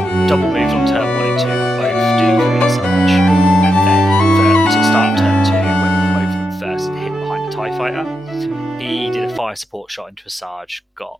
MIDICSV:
0, 0, Header, 1, 5, 480
1, 0, Start_track
1, 0, Key_signature, 2, "major"
1, 0, Tempo, 458015
1, 77, Time_signature, 2, 2, 24, 8
1, 4395, Tempo, 474684
1, 5355, Tempo, 493421
1, 7275, Tempo, 464037
1, 9613, End_track
2, 0, Start_track
2, 0, Title_t, "Violin"
2, 0, Program_c, 0, 40
2, 61, Note_on_c, 0, 78, 97
2, 442, Note_on_c, 0, 76, 83
2, 458, Note_off_c, 0, 78, 0
2, 548, Note_off_c, 0, 76, 0
2, 555, Note_on_c, 0, 74, 94
2, 801, Note_on_c, 0, 73, 101
2, 816, Note_off_c, 0, 74, 0
2, 1045, Note_on_c, 0, 74, 112
2, 1060, Note_off_c, 0, 73, 0
2, 1424, Note_on_c, 0, 76, 94
2, 1440, Note_off_c, 0, 74, 0
2, 1525, Note_off_c, 0, 76, 0
2, 1531, Note_on_c, 0, 78, 109
2, 1890, Note_off_c, 0, 78, 0
2, 1905, Note_on_c, 0, 76, 99
2, 2006, Note_off_c, 0, 76, 0
2, 2013, Note_on_c, 0, 74, 108
2, 2387, Note_on_c, 0, 73, 113
2, 2402, Note_off_c, 0, 74, 0
2, 2488, Note_off_c, 0, 73, 0
2, 2494, Note_on_c, 0, 71, 117
2, 2578, Note_off_c, 0, 71, 0
2, 2730, Note_on_c, 0, 74, 122
2, 2814, Note_off_c, 0, 74, 0
2, 2964, Note_on_c, 0, 78, 115
2, 3326, Note_on_c, 0, 79, 112
2, 3342, Note_off_c, 0, 78, 0
2, 3429, Note_on_c, 0, 81, 124
2, 3445, Note_off_c, 0, 79, 0
2, 3802, Note_on_c, 0, 79, 120
2, 3817, Note_off_c, 0, 81, 0
2, 3901, Note_off_c, 0, 79, 0
2, 3907, Note_on_c, 0, 81, 125
2, 4264, Note_off_c, 0, 81, 0
2, 4284, Note_on_c, 0, 83, 127
2, 4394, Note_on_c, 0, 85, 127
2, 4410, Note_off_c, 0, 83, 0
2, 4753, Note_on_c, 0, 83, 127
2, 4768, Note_off_c, 0, 85, 0
2, 4864, Note_on_c, 0, 78, 127
2, 4879, Note_off_c, 0, 83, 0
2, 5243, Note_on_c, 0, 79, 106
2, 5258, Note_off_c, 0, 78, 0
2, 5353, Note_on_c, 0, 81, 109
2, 5367, Note_off_c, 0, 79, 0
2, 5721, Note_on_c, 0, 76, 103
2, 5735, Note_off_c, 0, 81, 0
2, 5828, Note_off_c, 0, 76, 0
2, 5834, Note_on_c, 0, 78, 101
2, 6555, Note_off_c, 0, 78, 0
2, 6815, Note_on_c, 0, 81, 41
2, 7245, Note_off_c, 0, 81, 0
2, 7279, Note_on_c, 0, 81, 41
2, 7751, Note_off_c, 0, 81, 0
2, 7764, Note_on_c, 0, 81, 41
2, 8005, Note_on_c, 0, 79, 42
2, 8020, Note_off_c, 0, 81, 0
2, 8240, Note_on_c, 0, 78, 41
2, 8255, Note_off_c, 0, 79, 0
2, 8707, Note_off_c, 0, 78, 0
2, 8713, Note_on_c, 0, 78, 45
2, 9186, Note_off_c, 0, 78, 0
2, 9201, Note_on_c, 0, 78, 47
2, 9613, Note_off_c, 0, 78, 0
2, 9613, End_track
3, 0, Start_track
3, 0, Title_t, "Violin"
3, 0, Program_c, 1, 40
3, 71, Note_on_c, 1, 69, 79
3, 571, Note_on_c, 1, 66, 85
3, 587, Note_off_c, 1, 69, 0
3, 1046, Note_off_c, 1, 66, 0
3, 1052, Note_on_c, 1, 71, 94
3, 1523, Note_off_c, 1, 71, 0
3, 1537, Note_on_c, 1, 74, 88
3, 2011, Note_off_c, 1, 74, 0
3, 2022, Note_on_c, 1, 78, 102
3, 2500, Note_on_c, 1, 74, 93
3, 2516, Note_off_c, 1, 78, 0
3, 2970, Note_on_c, 1, 71, 103
3, 2985, Note_off_c, 1, 74, 0
3, 3450, Note_on_c, 1, 69, 88
3, 3466, Note_off_c, 1, 71, 0
3, 3910, Note_off_c, 1, 69, 0
3, 3916, Note_on_c, 1, 67, 106
3, 4399, Note_on_c, 1, 64, 102
3, 4415, Note_off_c, 1, 67, 0
3, 4872, Note_on_c, 1, 66, 99
3, 4887, Note_off_c, 1, 64, 0
3, 5351, Note_off_c, 1, 66, 0
3, 5357, Note_on_c, 1, 64, 81
3, 5830, Note_on_c, 1, 69, 82
3, 5845, Note_off_c, 1, 64, 0
3, 6567, Note_off_c, 1, 69, 0
3, 6808, Note_on_c, 1, 78, 45
3, 7134, Note_off_c, 1, 78, 0
3, 7163, Note_on_c, 1, 79, 50
3, 7262, Note_off_c, 1, 79, 0
3, 7268, Note_on_c, 1, 81, 52
3, 7637, Note_on_c, 1, 79, 46
3, 7652, Note_off_c, 1, 81, 0
3, 7750, Note_off_c, 1, 79, 0
3, 7756, Note_on_c, 1, 78, 52
3, 8114, Note_on_c, 1, 76, 52
3, 8130, Note_off_c, 1, 78, 0
3, 8224, Note_off_c, 1, 76, 0
3, 8230, Note_on_c, 1, 74, 49
3, 8313, Note_off_c, 1, 74, 0
3, 8472, Note_on_c, 1, 76, 52
3, 8555, Note_off_c, 1, 76, 0
3, 8709, Note_on_c, 1, 74, 57
3, 9069, Note_on_c, 1, 76, 57
3, 9085, Note_off_c, 1, 74, 0
3, 9188, Note_off_c, 1, 76, 0
3, 9194, Note_on_c, 1, 78, 57
3, 9547, Note_off_c, 1, 78, 0
3, 9551, Note_on_c, 1, 76, 57
3, 9613, Note_off_c, 1, 76, 0
3, 9613, End_track
4, 0, Start_track
4, 0, Title_t, "Viola"
4, 0, Program_c, 2, 41
4, 73, Note_on_c, 2, 66, 96
4, 444, Note_on_c, 2, 64, 88
4, 460, Note_off_c, 2, 66, 0
4, 562, Note_off_c, 2, 64, 0
4, 568, Note_on_c, 2, 62, 92
4, 807, Note_off_c, 2, 62, 0
4, 815, Note_on_c, 2, 61, 79
4, 1049, Note_off_c, 2, 61, 0
4, 1054, Note_on_c, 2, 66, 79
4, 1500, Note_off_c, 2, 66, 0
4, 1534, Note_on_c, 2, 66, 77
4, 2010, Note_off_c, 2, 66, 0
4, 2025, Note_on_c, 2, 66, 85
4, 2109, Note_off_c, 2, 66, 0
4, 2263, Note_on_c, 2, 64, 78
4, 2499, Note_on_c, 2, 62, 82
4, 2515, Note_off_c, 2, 64, 0
4, 2957, Note_off_c, 2, 62, 0
4, 2964, Note_on_c, 2, 61, 103
4, 3442, Note_on_c, 2, 62, 92
4, 3458, Note_off_c, 2, 61, 0
4, 3913, Note_off_c, 2, 62, 0
4, 3919, Note_on_c, 2, 62, 98
4, 4389, Note_off_c, 2, 62, 0
4, 4396, Note_on_c, 2, 64, 88
4, 4861, Note_off_c, 2, 64, 0
4, 4872, Note_on_c, 2, 62, 104
4, 5322, Note_off_c, 2, 62, 0
4, 5353, Note_on_c, 2, 61, 90
4, 5822, Note_off_c, 2, 61, 0
4, 5829, Note_on_c, 2, 62, 75
4, 6588, Note_off_c, 2, 62, 0
4, 6812, Note_on_c, 2, 66, 58
4, 7137, Note_off_c, 2, 66, 0
4, 7173, Note_on_c, 2, 67, 60
4, 7272, Note_off_c, 2, 67, 0
4, 7278, Note_on_c, 2, 69, 53
4, 7648, Note_on_c, 2, 67, 59
4, 7664, Note_off_c, 2, 69, 0
4, 7748, Note_off_c, 2, 67, 0
4, 7754, Note_on_c, 2, 66, 60
4, 8128, Note_on_c, 2, 64, 60
4, 8144, Note_off_c, 2, 66, 0
4, 8230, Note_off_c, 2, 64, 0
4, 8237, Note_on_c, 2, 62, 57
4, 8319, Note_off_c, 2, 62, 0
4, 8474, Note_on_c, 2, 64, 57
4, 8719, Note_on_c, 2, 62, 69
4, 8734, Note_off_c, 2, 64, 0
4, 9077, Note_off_c, 2, 62, 0
4, 9093, Note_on_c, 2, 64, 63
4, 9138, Note_off_c, 2, 64, 0
4, 9197, Note_on_c, 2, 66, 66
4, 9548, Note_off_c, 2, 66, 0
4, 9576, Note_on_c, 2, 64, 62
4, 9613, Note_off_c, 2, 64, 0
4, 9613, End_track
5, 0, Start_track
5, 0, Title_t, "Cello"
5, 0, Program_c, 3, 42
5, 69, Note_on_c, 3, 42, 92
5, 440, Note_on_c, 3, 40, 84
5, 455, Note_off_c, 3, 42, 0
5, 558, Note_off_c, 3, 40, 0
5, 564, Note_on_c, 3, 38, 95
5, 809, Note_on_c, 3, 37, 81
5, 824, Note_off_c, 3, 38, 0
5, 1045, Note_off_c, 3, 37, 0
5, 1051, Note_on_c, 3, 47, 83
5, 1976, Note_off_c, 3, 47, 0
5, 2020, Note_on_c, 3, 46, 96
5, 2493, Note_on_c, 3, 47, 102
5, 2509, Note_off_c, 3, 46, 0
5, 2960, Note_off_c, 3, 47, 0
5, 2966, Note_on_c, 3, 42, 101
5, 3912, Note_on_c, 3, 43, 98
5, 3927, Note_off_c, 3, 42, 0
5, 4863, Note_off_c, 3, 43, 0
5, 4869, Note_on_c, 3, 45, 109
5, 5356, Note_on_c, 3, 43, 101
5, 5370, Note_off_c, 3, 45, 0
5, 5830, Note_on_c, 3, 42, 86
5, 5845, Note_off_c, 3, 43, 0
5, 6604, Note_off_c, 3, 42, 0
5, 6811, Note_on_c, 3, 50, 44
5, 7759, Note_on_c, 3, 49, 47
5, 7774, Note_off_c, 3, 50, 0
5, 8229, Note_off_c, 3, 49, 0
5, 8235, Note_on_c, 3, 50, 52
5, 8705, Note_off_c, 3, 50, 0
5, 8715, Note_on_c, 3, 47, 50
5, 9613, Note_off_c, 3, 47, 0
5, 9613, End_track
0, 0, End_of_file